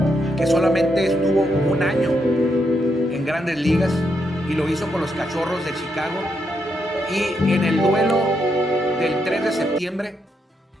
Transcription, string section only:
0, 0, Header, 1, 2, 480
1, 0, Start_track
1, 0, Tempo, 923077
1, 8, Time_signature, 4, 2, 24, 8
1, 5089, End_track
2, 0, Start_track
2, 0, Title_t, "String section"
2, 0, Program_c, 0, 48
2, 4, Note_on_c, 0, 50, 69
2, 5, Note_on_c, 0, 48, 58
2, 6, Note_on_c, 0, 64, 60
2, 1898, Note_off_c, 0, 48, 0
2, 1898, Note_off_c, 0, 50, 0
2, 1899, Note_off_c, 0, 64, 0
2, 1917, Note_on_c, 0, 63, 60
2, 1918, Note_on_c, 0, 65, 57
2, 1924, Note_on_c, 0, 69, 71
2, 3830, Note_off_c, 0, 63, 0
2, 3831, Note_off_c, 0, 65, 0
2, 3855, Note_on_c, 0, 59, 61
2, 3856, Note_on_c, 0, 62, 60
2, 5089, Note_off_c, 0, 59, 0
2, 5089, Note_off_c, 0, 62, 0
2, 5089, Note_off_c, 0, 69, 0
2, 5089, End_track
0, 0, End_of_file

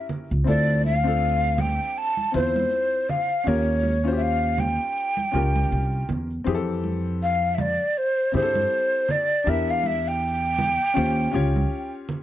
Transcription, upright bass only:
0, 0, Header, 1, 2, 480
1, 0, Start_track
1, 0, Key_signature, -1, "major"
1, 0, Tempo, 750000
1, 296, Time_signature, 4, 2, 24, 8
1, 7821, End_track
2, 0, Start_track
2, 0, Title_t, "Upright bass"
2, 0, Program_c, 0, 32
2, 200, Note_on_c, 0, 37, 87
2, 278, Note_off_c, 0, 37, 0
2, 301, Note_on_c, 0, 38, 96
2, 1134, Note_off_c, 0, 38, 0
2, 1502, Note_on_c, 0, 40, 84
2, 1691, Note_off_c, 0, 40, 0
2, 2220, Note_on_c, 0, 39, 94
2, 3054, Note_off_c, 0, 39, 0
2, 3421, Note_on_c, 0, 37, 75
2, 3610, Note_off_c, 0, 37, 0
2, 3660, Note_on_c, 0, 36, 84
2, 3849, Note_off_c, 0, 36, 0
2, 3900, Note_on_c, 0, 40, 78
2, 4089, Note_off_c, 0, 40, 0
2, 4137, Note_on_c, 0, 41, 100
2, 4972, Note_off_c, 0, 41, 0
2, 5340, Note_on_c, 0, 43, 77
2, 5529, Note_off_c, 0, 43, 0
2, 6059, Note_on_c, 0, 40, 100
2, 6893, Note_off_c, 0, 40, 0
2, 7017, Note_on_c, 0, 39, 102
2, 7208, Note_off_c, 0, 39, 0
2, 7258, Note_on_c, 0, 37, 85
2, 7448, Note_off_c, 0, 37, 0
2, 7821, End_track
0, 0, End_of_file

